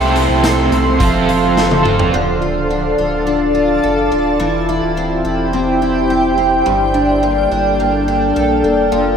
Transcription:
Already playing: sub bass C2, overdriven electric guitar C3 A3 C4 E4 A4, twelve-string acoustic guitar C3 C4 A4, ambient pad A4 C5 E5 C6
0.16 twelve-string acoustic guitar E4, closed hi-hat
0.29 sub bass C2
0.44 twelve-string acoustic guitar A4, snare, closed hi-hat, tambourine
0.72 sub bass C2, twelve-string acoustic guitar E4, closed hi-hat
0.99 sub bass F1, overdriven electric guitar F3 C4 F4, twelve-string acoustic guitar F3, kick, closed hi-hat
1.04 overdriven electric guitar A4
1.29 twelve-string acoustic guitar F4, closed hi-hat
1.57 twelve-string acoustic guitar A4, snare
1.71 high tom
1.83 twelve-string acoustic guitar F4, overdriven electric guitar F4 A4, mid tom
1.89 overdriven electric guitar C4
1.99 floor tom
2.14 sub bass D1, twelve-string acoustic guitar D3, ambient pad F4 A4 D5 A5
2.42 twelve-string acoustic guitar F4
2.70 twelve-string acoustic guitar D4
2.98 sub bass D1, twelve-string acoustic guitar F4
3.27 twelve-string acoustic guitar D4
3.55 twelve-string acoustic guitar F4
3.84 sub bass F1, twelve-string acoustic guitar A4
4.12 sub bass D1, twelve-string acoustic guitar D4
4.40 sub bass E1, twelve-string acoustic guitar E3, ambient pad E4 G4 C5 G5
4.69 twelve-string acoustic guitar E4
4.83 sub bass D1
4.97 twelve-string acoustic guitar C4
5.25 sub bass E1, twelve-string acoustic guitar E4
5.53 twelve-string acoustic guitar C4
5.82 twelve-string acoustic guitar E4
6.10 twelve-string acoustic guitar G4
6.38 twelve-string acoustic guitar C4
6.66 sub bass G1, twelve-string acoustic guitar G2, ambient pad A#3 D4 A4
6.94 twelve-string acoustic guitar D4
7.23 twelve-string acoustic guitar A#3
7.52 sub bass G1, twelve-string acoustic guitar D4
7.80 twelve-string acoustic guitar A#3
8.08 twelve-string acoustic guitar D4
8.36 sub bass A#1, twelve-string acoustic guitar A4
8.64 sub bass E1, twelve-string acoustic guitar A#3
8.92 sub bass F1, twelve-string acoustic guitar F3

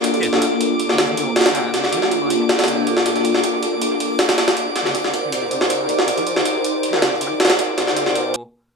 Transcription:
Already playing: string machine A#3 D4 F4 G4 A4, synth texture D6
0.04 closed hi-hat
0.14 closed hi-hat
0.23 closed hi-hat
0.33 snare
0.42 closed hi-hat
0.61 closed hi-hat
0.80 closed hi-hat
0.89 snare
0.98 snare, closed hi-hat
1.17 closed hi-hat
1.36 snare, closed hi-hat
1.41 snare, closed hi-hat
1.46 snare, closed hi-hat
1.55 string machine A#3 D4 F4 G4 A4, closed hi-hat
1.74 snare, closed hi-hat
1.84 snare
1.93 closed hi-hat
2.02 snare
2.11 closed hi-hat
2.30 closed hi-hat
2.49 snare, closed hi-hat
2.59 snare, closed hi-hat
2.64 snare, closed hi-hat
2.68 closed hi-hat
2.87 closed hi-hat
2.97 snare
3.06 closed hi-hat
3.16 closed hi-hat
3.25 closed hi-hat
3.35 snare
3.44 closed hi-hat
3.63 closed hi-hat
3.82 closed hi-hat
4.00 closed hi-hat
4.19 snare, closed hi-hat
4.29 snare, closed hi-hat
4.38 snare, closed hi-hat
4.48 snare, closed hi-hat
4.57 string machine D#4 G4 A#4 C5 D5, closed hi-hat
4.76 snare, closed hi-hat
4.85 snare
4.95 closed hi-hat
5.04 snare
5.14 closed hi-hat
5.32 closed hi-hat
5.51 closed hi-hat
5.61 snare
5.70 closed hi-hat
5.89 closed hi-hat
5.99 snare
6.08 closed hi-hat
6.18 closed hi-hat
6.27 closed hi-hat
6.36 snare
6.45 closed hi-hat
6.64 closed hi-hat
6.83 closed hi-hat
6.93 snare
7.02 snare, closed hi-hat
7.21 closed hi-hat
7.40 snare, closed hi-hat
7.45 snare, closed hi-hat
7.50 snare, closed hi-hat
7.59 string machine D#4 G4 A#4 C5 D5, closed hi-hat
7.78 snare, closed hi-hat
7.87 snare
7.97 closed hi-hat
8.06 snare
8.15 closed hi-hat

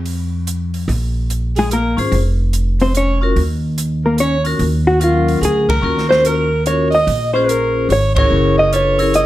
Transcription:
Already playing: upright bass F2
0.06 open hi-hat
0.47 closed hi-hat
0.74 open hi-hat
0.88 upright bass A#1, kick, open hi-hat
1.30 closed hi-hat
1.56 hollow-body jazz guitar G#3 G#4, alto saxophone G#4, open hi-hat
1.71 hollow-body jazz guitar A#3 A#4, alto saxophone A#4, closed hi-hat
1.97 upright bass G#1, vibraphone C#4 F4 G#4 C5, open hi-hat
2.12 upright bass F1, kick, open hi-hat
2.53 closed hi-hat
2.80 hollow-body jazz guitar C4 C5, alto saxophone C5, open hi-hat
2.95 hollow-body jazz guitar C#4 C#5, alto saxophone C#5, closed hi-hat
3.21 vibraphone C#4 F4 F#4 A#4
3.36 upright bass D#2, kick, open hi-hat
3.78 closed hi-hat
4.04 hollow-body jazz guitar A#3 A#4, alto saxophone A#4
4.18 hollow-body jazz guitar C#4 C#5, alto saxophone C#5, closed hi-hat
4.44 vibraphone C#4 F4 F#4 A#4, open hi-hat
4.59 upright bass D#2, kick, open hi-hat
4.87 hollow-body jazz guitar F#4, alto saxophone F#4
5.00 vibraphone F#3 C#4 F4 A#4, hollow-body jazz guitar F4, closed hi-hat
5.04 alto saxophone F4
5.28 open hi-hat
5.41 upright bass D2, alto saxophone G#4, hollow-body jazz guitar G#4, closed hi-hat
5.69 alto saxophone A#4, hollow-body jazz guitar A#4, kick, ride
5.82 upright bass D#2, vibraphone C#4 F4 F#4 A#4
5.98 snare
6.09 alto saxophone C5, hollow-body jazz guitar C5, snare
6.25 alto saxophone A#4, hollow-body jazz guitar A#4, closed hi-hat
6.66 vibraphone C#4 F4 F#4 A#4, alto saxophone C#5, hollow-body jazz guitar C#5, closed hi-hat
6.90 alto saxophone D#5, open hi-hat
6.95 hollow-body jazz guitar D#5
7.07 upright bass A#1, kick, open hi-hat
7.33 vibraphone C#4 F4 G#4 C5, alto saxophone C5, hollow-body jazz guitar C5
7.49 alto saxophone A#4, hollow-body jazz guitar A#4, closed hi-hat
7.89 upright bass G#1, alto saxophone C#5, hollow-body jazz guitar C#5, open hi-hat
8.15 vibraphone C#4 E4 G#4 A#4, alto saxophone C#5, hollow-body jazz guitar C#5, kick, ride
8.30 upright bass F#1
8.58 alto saxophone D#5, hollow-body jazz guitar D#5
8.72 vibraphone D4 F4 A4 B4, alto saxophone C#5, closed hi-hat
8.76 hollow-body jazz guitar C#5
8.98 vibraphone C#4 E4 G#4 A#4, open hi-hat
9.14 alto saxophone D#5, hollow-body jazz guitar D#5, closed hi-hat

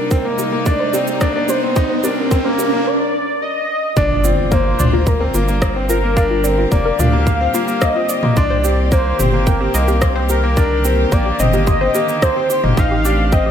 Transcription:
Already playing: analog synth bass C2, string section C3 G3 A#3 D#4, soft synth lead A#4, riser
0.11 grand piano C4, kick, shaker
0.25 grand piano A#3
0.39 analog synth bass G1, synth arpeggio sound G4, mid tom, shaker
0.52 grand piano A#3
0.66 grand piano D4, soft synth lead D5, synth arpeggio sound C6, kick, shaker
0.80 synth arpeggio sound C5
0.93 analog synth bass C2, grand piano C4, synth arpeggio sound G4, shaker
1.07 shaker
1.21 grand piano D4, kick, cross-stick, shaker
1.35 grand piano D4
1.49 synth arpeggio sound G4, soft synth lead C5, shaker
1.63 grand piano C4
1.76 grand piano D#4, synth arpeggio sound C6, kick, shaker
1.90 synth arpeggio sound C5
2.04 grand piano D4, synth arpeggio sound G4, soft synth lead A#4, shaker
2.31 analog synth bass A#1, grand piano C4, synth arpeggio sound C6, kick, shaker
2.45 grand piano A#3, synth arpeggio sound C5
2.59 analog synth bass G1, synth arpeggio sound G4, mid tom, shaker
2.73 grand piano A#3
2.87 soft synth lead D5
3.42 soft synth lead D#5
3.97 analog synth bass G1, string section D3 G3 A#3 F4, grand piano D4, soft synth lead D5, kick, impact, shaker
4.24 grand piano C4, synth arpeggio sound F4, shaker
4.52 grand piano A#3, soft synth lead C5, synth arpeggio sound F5, kick, shaker
4.66 synth arpeggio sound F4
4.79 analog synth bass D2, grand piano D4, synth arpeggio sound D5, mid tom, shaker
4.93 grand piano A#3, synth arpeggio sound F4
5.07 soft synth lead A#4, synth arpeggio sound A#5, kick, shaker
5.20 grand piano C4, synth arpeggio sound A#4
5.34 analog synth bass G1, grand piano A#3, synth arpeggio sound F4, shaker
5.48 grand piano A#3, shaker
5.62 kick, cross-stick, shaker
5.76 grand piano C4
5.89 synth arpeggio sound F4, soft synth lead A#4, shaker
6.04 grand piano A#3
6.17 grand piano D4, string section G4, synth arpeggio sound F5, kick, shaker
6.31 synth arpeggio sound F4
6.44 grand piano C4, synth arpeggio sound D5, shaker
6.58 synth arpeggio sound F4
6.72 analog synth bass F1, grand piano A#3, soft synth lead D5, synth arpeggio sound A#5, kick, shaker
6.86 synth arpeggio sound A#4
6.99 analog synth bass D2, grand piano D4, synth arpeggio sound F4, soft synth lead F5, mid tom, shaker
7.13 grand piano A#3
7.27 kick, shaker
7.41 grand piano C4
7.54 grand piano A#3, synth arpeggio sound F4, shaker
7.68 grand piano A#3, shaker
7.82 soft synth lead D#5, synth arpeggio sound F5, kick, cross-stick, shaker
7.96 grand piano C4, synth arpeggio sound F4
8.09 synth arpeggio sound D5, shaker
8.23 grand piano A#3, synth arpeggio sound F4, mid tom
8.36 analog synth bass C2, string section D#3 C4 G4, grand piano D4, soft synth lead D5, synth arpeggio sound C6, kick, shaker
8.50 synth arpeggio sound C5
8.64 grand piano C4, synth arpeggio sound G4, shaker
8.92 grand piano A#3, soft synth lead C5, kick, shaker
9.19 analog synth bass G1, grand piano C4, synth arpeggio sound G4, mid tom, shaker
9.33 grand piano A#3
9.47 soft synth lead A#4, synth arpeggio sound G5, kick, shaker
9.61 grand piano C4, synth arpeggio sound G4
9.74 analog synth bass C2, grand piano A#3, synth arpeggio sound D#5, shaker
9.88 grand piano A#3, synth arpeggio sound G4, shaker
10.02 synth arpeggio sound C6, kick, cross-stick, shaker
10.16 grand piano C4, synth arpeggio sound C5
10.29 synth arpeggio sound G4, soft synth lead A#4, shaker
10.44 grand piano A#3
10.57 string section D3, grand piano D4, kick, shaker
10.85 grand piano C4, synth arpeggio sound G4, shaker
11.12 analog synth bass A#1, grand piano A#3, soft synth lead D5, synth arpeggio sound G5, kick, shaker
11.26 synth arpeggio sound G4
11.39 analog synth bass G1, grand piano C4, soft synth lead D#5, synth arpeggio sound D#5, mid tom, shaker
11.53 grand piano A#3, synth arpeggio sound G4, shaker
11.67 synth arpeggio sound C6, kick, shaker
11.81 grand piano C4, synth arpeggio sound C5
11.95 grand piano A#3, synth arpeggio sound G4, shaker
12.09 grand piano A#3, shaker
12.22 soft synth lead C5, kick, cross-stick, shaker
12.36 grand piano C4
12.50 synth arpeggio sound G4, shaker
12.63 analog synth bass G1, grand piano A#3, synth arpeggio sound D#5, mid tom
12.77 analog synth bass A1, string section A3 C4, grand piano D#4, soft synth lead F5, kick, shaker
12.91 synth arpeggio sound G4
13.05 grand piano D4, synth arpeggio sound G4, shaker
13.32 grand piano C4, soft synth lead D#5, synth arpeggio sound G5, kick, shaker
13.46 synth arpeggio sound G4

